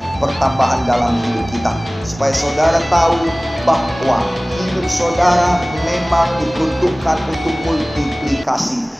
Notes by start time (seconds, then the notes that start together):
Already playing: F2 C3
0.00 A5
0.14 F1 F2 C3 G5, kick, ride
0.29 F1 F2 C3 F3 A5, snare
0.38 kick
0.45 A1 F2 C3 G5, kick, ride
0.60 F1 F2 C3 F3 A5, snare
0.76 D1 F2 C3 G5, kick, ride
0.93 B1 F2 C3 G5, snare
1.01 kick
1.06 A1 A2 E3 A3, kick, ride
1.22 A1 A2 E3 A3, snare
1.38 G2 A2 E3, kick, ride
1.55 E2 A2 E3, snare
1.63 kick
1.70 A1 A2 E3, kick, ride
1.85 G2 A2 E3 A3, snare
2.01 A1 A2 E3, kick, ride
2.19 A2 E3
2.33 D1 D2 A2 D3 F#5, kick, crash, ride
2.48 snare
2.63 D1 D2 A2 D3 D5, kick, ride
2.79 D1 D2 A2 D3 E5, snare
2.95 D1 D2 A2 D3 F#5, kick, ride
3.12 snare
3.24 D1 D2 A2 D3 E5, kick, ride
3.42 D1 D2 A2 D3, snare
3.56 B1 B2 F#3 B3 D5, kick, ride
3.74 B1, snare
3.88 B1 B2 F#3 B3 C#5, kick, ride
4.03 B1 B2 F#3 B3, snare
4.20 B1 B2 F#3 B3 B4, kick, ride
4.36 B1, snare
4.51 B1 B2 F#3 B3, kick, ride
4.67 C#2 B2 F#3 B3, snare
4.82 D1 D2 A2 D3 F#5, kick, crash
4.99 snare
5.13 D1 D2 A2 D3 D5, kick, ride
5.28 D1 D2 A2 D3, snare
5.45 D1 D2 A2 D3 F#5, kick, ride
5.62 snare
5.76 D1 D2 A2 D3 E5, kick, ride
5.91 C2 C3 G3 C4, snare
6.07 C2 C3 G3 C4 E5, kick, ride
6.23 C2 C5, snare
6.38 C2 C3 G3 C4, kick, ride
6.54 C2 C3 G3 C4, snare
6.68 C2 C3 G3 C4, kick, ride
6.87 C2, snare
7.00 C2 C3 G3 C4, kick, ride
7.15 C#2 C3 G3 C4, snare
7.31 D1 D2 A2 D3 F#5, kick, crash
7.49 snare
7.63 D1 D2 A2 D3 D5, kick, ride
7.79 D1 D2 A2 D3, snare
7.94 D1 D2 A2 D3 F#5, kick, ride
8.12 snare
8.27 D1 D2 A2 D3 E5, kick, ride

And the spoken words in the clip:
pertambahan dalam hidup kita? Supaya saudara tahu bahwa hidup saudara memang diperuntukkan untuk multiplikasi.